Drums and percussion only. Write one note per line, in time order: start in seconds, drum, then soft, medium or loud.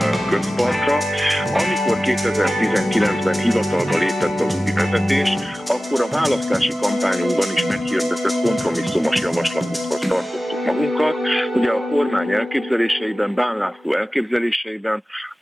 0.01 closed hi-hat medium
0.01 high tom medium
0.01 high conga medium
0.01 shaker soft
0.13 cross-stick loud
0.13 mid tom medium
0.13 shaker soft
0.30 mid tom medium
0.30 high conga medium
0.30 shaker soft
0.42 kick medium
0.42 shaker medium
0.59 closed hi-hat medium
0.59 mid tom medium
0.59 shaker soft
0.71 kick loud
0.71 shaker soft
0.89 shaker soft
1.01 shaker medium
1.18 shaker soft
1.30 shaker soft
1.46 low conga medium
1.46 shaker soft
1.59 kick medium
1.59 shaker medium
1.76 shaker soft
1.88 kick loud
1.88 shaker soft
2.05 shaker soft
2.18 shaker medium
2.34 shaker soft
2.47 shaker soft
2.63 shaker soft
2.76 shaker medium
2.91 high conga soft
2.91 shaker soft
3.04 kick loud
3.04 shaker soft
3.22 shaker soft
3.34 shaker medium
3.51 shaker soft
3.63 shaker soft
3.79 low conga medium
3.79 shaker soft
3.91 kick medium
3.91 shaker medium
4.09 shaker soft
4.21 kick loud
4.21 shaker soft
4.38 shaker soft
4.50 kick medium
4.50 shaker medium
4.66 high conga medium
4.66 shaker soft
4.79 shaker soft
4.95 high conga medium
4.95 shaker soft
5.09 shaker medium
5.25 shaker soft
5.37 kick loud
5.37 shaker soft
5.55 shaker soft
5.67 shaker medium
5.83 shaker soft
5.96 shaker soft
6.11 low conga medium
6.11 shaker soft
6.24 kick medium
6.24 shaker medium
6.42 shaker soft
6.54 kick loud
6.54 shaker soft
6.71 shaker soft
6.83 shaker medium
7.00 shaker soft
7.13 shaker soft
7.29 shaker soft
7.42 shaker medium
7.57 high conga medium
7.57 shaker soft
7.70 kick loud
7.70 shaker soft
7.87 shaker soft
8.00 shaker medium
8.16 shaker soft
8.29 shaker soft
8.45 low conga medium
8.45 shaker soft
8.58 kick medium
8.58 shaker medium
8.74 high conga medium
8.74 shaker soft
8.87 kick loud
8.87 shaker soft
9.04 shaker soft
9.16 kick medium
9.16 shaker medium
9.32 high conga medium
9.32 shaker soft
9.46 shaker soft
9.61 high conga medium
9.61 shaker soft
9.75 shaker medium
9.91 shaker soft
10.03 snare medium
10.03 crash medium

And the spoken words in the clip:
közparkra. Amikor 2019-ben hivatalba lépett az új vezetés, akkor a választási kampányunkban is meghirdetett kompromisszumos javaslatunkhoz tartottuk magunkat. Ugye a kormány elképzeléseiben, Bán László elképzeléseiben